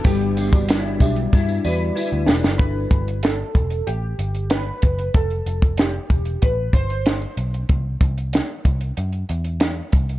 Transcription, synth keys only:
\new Staff \with { instrumentName = "Synth keys" } { \time 4/4 \key g \major \tempo 4 = 94 g'2 r2 | b'4 a'4 g'4 b'4 | a'4 g'4 b'8 c''4 r8 | r1 | }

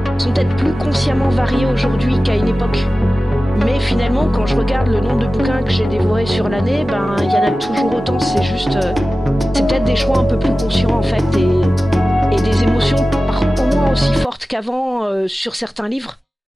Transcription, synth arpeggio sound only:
\new Staff \with { instrumentName = "Synth arpeggio sound" } { \clef bass \time 4/4 \key fis \minor \tempo 4 = 101 cis'8 fis,8 fis,8 cis8 fis,8 cis8 cis'8 fis,8 | fis,8 cis8 fis,8 cis8 cis'8 fis,8 fis,8 cis8 | fis,8 cis8 cis'8 fis,8 fis,8 fis,8 fis,8 cis'8 | fis,8 cis8 cis'8 fis,8 fis,8 cis8 fis,8 cis8 |
cis'8 fis,8 fis,8 cis8 fis,8 cis8 cis'8 fis,8 | fis,8 cis8 fis,8 cis8 cis'8 fis,8 fis,8 cis8 | }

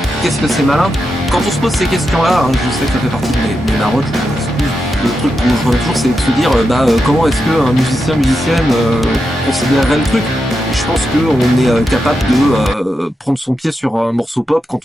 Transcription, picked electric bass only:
\new Staff \with { instrumentName = "Picked electric bass" } { \clef bass \time 4/4 \key d \minor \tempo 4 = 132 d,,8 d,,16 d,,16 ees,,16 d,,16 d,,16 d,,16 f,,8. g,,8 d,,16 d,,16 d,,16~ | d,,16 d,,16 bes,,8 d,,8 d,,8. f,,16 d,,16 d,,8 d,,16 d,,8 | d,,8 d,,16 d,,16 ees,,16 d,,16 d,,16 d,,16 f,,8. g,,8 d,,16 d,,16 d,,16~ | d,,16 d,,16 bes,,8 d,,8 d,,8. f,,16 d,,16 d,,8 d,,16 d,,8 |
d,,8 d,,16 d,,16 ees,,16 d,,16 d,,16 d,,16 f,,8. g,,8 d,,16 d,,16 d,,16 | f,,4 d,,8 ees,,8 a,,8 c,8 a,,8 d,,8 | d,,8 d,,16 d,,16 ees,,16 d,,16 d,,16 d,,16 f,,8. g,,8 d,,16 d,,16 d,,16 | }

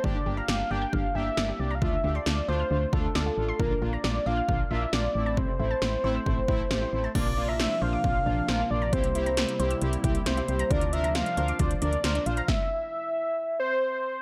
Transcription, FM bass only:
\new Staff \with { instrumentName = "FM bass" } { \clef bass \time 4/4 \key bes \lydian \tempo 4 = 135 g,,8 g,,8 g,,8 g,,8 g,,8 g,,8 g,,8 c,8 | d,8 d,8 d,8 d,8 d,8 d,8 d,8 a,,8 | bes,,8 bes,,8 bes,,8 bes,,8 bes,,8 bes,,8 bes,,8 a,,8~ | a,,8 a,,8 a,,8 a,,8 a,,8 a,,8 a,,8 a,,8 |
bes,,4~ bes,,16 r16 bes,,8 bes,,8 bes,,8 bes,,8 bes,,8 | c,4~ c,16 r16 c,8 c,8 c,8 c,8 c,8 | d,4~ d,16 r16 d,8 d,8 d,8 d,8 bes,,8 | r1 | }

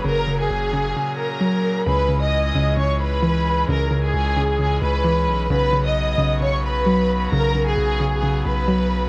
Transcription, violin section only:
\new Staff \with { instrumentName = "Violin section" } { \time 4/4 \key cis \dorian \tempo 4 = 132 <ais' ais''>8. <gis' gis''>4.~ <gis' gis''>16 <ais' ais''>4. | <b' b''>8. <dis'' dis'''>4~ <dis'' dis'''>16 <cis'' cis'''>8 <b' b''>4. | <ais' ais''>8. <gis' gis''>4.~ <gis' gis''>16 <b' b''>4. | <b' b''>8. <dis'' dis'''>4~ <dis'' dis'''>16 <cis'' cis'''>8 <b' b''>4. |
<ais' ais''>8. <gis' gis''>4.~ <gis' gis''>16 <b' b''>4. | }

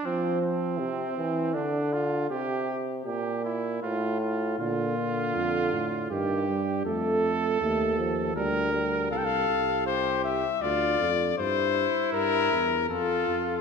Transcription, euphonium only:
\new Staff \with { instrumentName = "Euphonium" } { \clef bass \time 3/4 \key bes \major \tempo 4 = 80 f4 c8 e8 d4 | c4 bes,4 a,4 | d8 d4. ees8 g8 | a4 a8 f8 g8 g8 |
r2. | r2. | }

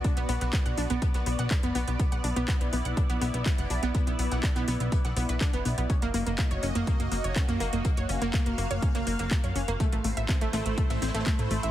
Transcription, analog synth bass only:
\new Staff \with { instrumentName = "Analog synth bass" } { \clef bass \time 4/4 \key b \phrygian \tempo 4 = 123 r16 b,,16 b,,16 b,,16 r16 b,,16 b,,16 b,,16 r16 b,,16 b,,16 b,,16 r16 fis,,16 b,,16 b,,16 | r16 b,,16 b,,16 b,,16 r16 b,,16 b,,16 b,,16 r16 b,,16 b,,16 b,,16 r16 fis,,16 b,,16 b,,16 | r16 b,,16 b,,16 b,,16 r16 b,,16 b,,16 b,,16 r16 b,,16 b,,16 b,,16 r16 fis,,16 b,,16 b,,16 | r16 fis,,16 fis,,16 fis,,16 r16 fis,,16 fis,,16 fis,,16 r16 fis,,16 fis,,16 fis,,16 r16 fis,16 fis,,16 fis,,16 |
r16 fis,,16 fis,,16 fis,,16 r16 fis,,16 fis,,16 fis,,16 r16 fis,,16 fis,,16 fis,,16 r16 fis,16 fis,,16 fis,,16 | r16 a,,16 a,,16 a,,16 r16 a,,16 a,,16 a,,16 r16 a,,16 a,,16 a,,16 r16 a,16 a,,16 a,,16 | }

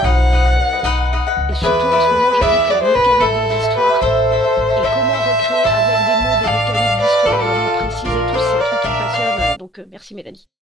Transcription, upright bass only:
\new Staff \with { instrumentName = "Upright bass" } { \clef bass \time 6/8 \key a \minor \tempo 4. = 75 b,,4. b,,4 cis,8 | e,4. e,4 b,,8 | a,,4. a,,4 a,,8 | a,,4. a,,4 a,,8 |
a,,4. a,,4 a,,8 | bes,,4. bes,,4 bes,,8 | }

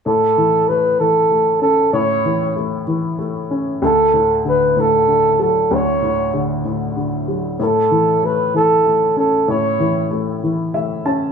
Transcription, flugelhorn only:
\new Staff \with { instrumentName = "Flugelhorn" } { \time 6/8 \key a \mixolydian \tempo 4. = 64 a'4 b'8 a'4 a'8 | cis''4 r2 | a'4 b'8 a'4 a'8 | cis''4 r2 |
a'4 b'8 a'4 a'8 | cis''4 r2 | }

